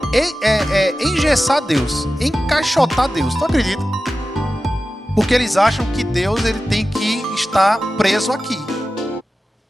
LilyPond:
<<
  \new Staff \with { instrumentName = "Synth bell" } { \time 4/4 \key a \minor \tempo 4 = 104 d'''4 d'''8. e'''16 d'''8 c'''4 r8 | a''8 b''8 c'''8 a''16 b''4 c'''8. a''8 | a''2. r4 | c'''8 d'''8 e'''8 c'''4 e'''8 r4 | }
  \new Staff \with { instrumentName = "Synth pluck" } { \time 4/4 \key a \minor <c' d' f' a'>8 r8 <c' d' f' a'>8 r8 <c' d' f' b'>8 r8 <c' d' f' a'>8 r8 | <b c' e' g'>8 r8 <b c' e' g'>8 r8 <b c' e' g'>8 r8 <b c' e' g'>8 <a b d' g'>8~ | <a b d' g'>8 r8 <a b d' g'>8 r8 <a b d' f'>8 r8 <a b d' g'>8 r8 | <a c' e' a'>4 r8 <a c' e' a'>8 <a c' e' a'>8 r8 <a c' e' b'>8 <c' d' f' a'>8 | }
  \new Staff \with { instrumentName = "Supersaw synth" } { \clef bass \time 4/4 \key a \minor r1 | r1 | r1 | <a, e c' a'>2.~ <a, e c' a'>8 <d, d f' c''>8 | }
  \new Staff \with { instrumentName = "Fingered electric bass" } { \clef bass \time 4/4 \key a \minor d,16 r8 d,16 d8 r16 d,16 f,8 r8. d,16 d,16 dis,16 | e,8 r16 e16 r8 e,8 g,8 g,8 r8 g,,8 | g,,16 r8 g,,16 g,8 r16 g,,16 r16 g,16 b,,16 g,,16 g,,16 r16 a,,16 g,,16 | r1 | }
  \new DrumStaff \with { instrumentName = "Drums" } \drummode { \time 4/4 bd4 <hc bd>4 bd4 <hc bd>4 | bd4 <hc bd>4 bd4 <hc bd>4 | bd4 <hc bd>8. hc16 bd4 <hc bd>4 | <cymc sn>4 sn4 sn4 sn4 | }
>>